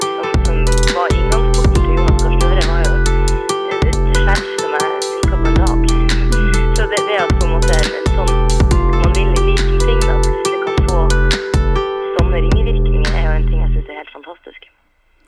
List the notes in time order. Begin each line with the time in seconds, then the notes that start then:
Already playing: E4 A4 B4
0.01 G4, closed hi-hat
0.23 A4
0.34 E1, kick
0.45 E1, closed hi-hat
0.67 B4, closed hi-hat
0.72 closed hi-hat
0.78 closed hi-hat
0.83 closed hi-hat
0.88 clap, closed hi-hat
1.10 E1 A4, kick, closed hi-hat
1.32 G4, closed hi-hat
1.54 open hi-hat
1.64 E1, kick
1.75 F1 F4, kick, closed hi-hat
1.97 A4
2.08 F1, kick
2.19 closed hi-hat
2.40 G4, closed hi-hat
2.62 clap, closed hi-hat
2.84 B4, closed hi-hat
3.06 A4, closed hi-hat
3.28 closed hi-hat
3.49 G4, closed hi-hat
3.71 A4
3.82 F1, kick
3.93 F1, closed hi-hat
4.15 B4, closed hi-hat
4.36 clap, closed hi-hat
4.58 A4, closed hi-hat
4.80 G4, closed hi-hat
5.02 open hi-hat
5.23 E1 E4, kick, closed hi-hat
5.45 A4
5.56 E1, kick
5.67 closed hi-hat
5.88 G4, closed hi-hat
6.10 clap, closed hi-hat
6.32 B4, closed hi-hat
6.54 A4, closed hi-hat
6.76 closed hi-hat
6.97 G4, closed hi-hat
7.19 A4
7.30 E1, kick
7.41 E1, closed hi-hat
7.62 B4, closed hi-hat
7.68 closed hi-hat
7.73 closed hi-hat
7.79 closed hi-hat
7.84 clap, closed hi-hat
8.06 E1 A4, kick, closed hi-hat
8.28 G4, closed hi-hat
8.50 open hi-hat
8.60 E1, kick
8.71 F1 F4, kick, closed hi-hat
8.93 A4
9.04 F1, kick
9.15 closed hi-hat
9.36 G4, closed hi-hat
9.58 clap, closed hi-hat
9.80 B4, closed hi-hat
10.02 A4, closed hi-hat
10.23 closed hi-hat
10.45 G4, closed hi-hat
10.67 A4
10.78 F1, kick
10.88 F1, closed hi-hat
11.10 B4, closed hi-hat
11.32 clap, closed hi-hat
11.54 F1 A4, kick, closed hi-hat
11.75 G4
12.19 E1, kick
12.52 E1, kick
13.06 clap